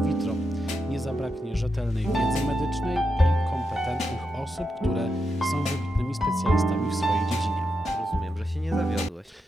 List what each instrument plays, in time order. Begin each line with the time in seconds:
Already playing: upright bass E2, grand piano G#3 B3 C4 D4 D5
0.68 grand piano E4, snare, hi-hat pedal
1.12 grand piano F#4
1.29 muted upright bass stroke
1.51 upright bass A1, brush sweep
2.04 grand piano G3 A3
2.12 grand piano C4 E4 A5
2.35 snare, hi-hat pedal
2.83 grand piano F#5
2.96 grand piano G5
3.17 upright bass E2, grand piano C5 A5, brush sweep
3.76 grand piano F#5
4.00 snare, hi-hat pedal
4.58 grand piano E5, muted upright bass stroke
4.80 upright bass F#2, grand piano F#3 A3 C4, brush sweep
4.86 grand piano E4
5.41 grand piano C6
5.65 snare, hi-hat pedal
5.95 upright bass A2
6.21 upright bass F#2, grand piano B5
6.46 upright bass F2, grand piano G3 A3 C6, brush sweep
6.50 grand piano D4 D#4 A5
7.03 grand piano A5
7.31 snare, hi-hat pedal
7.85 grand piano G5, muted upright bass stroke, snare
8.13 upright bass E2, brush sweep
8.71 grand piano G3 B3 D4 F#5
8.97 snare, hi-hat pedal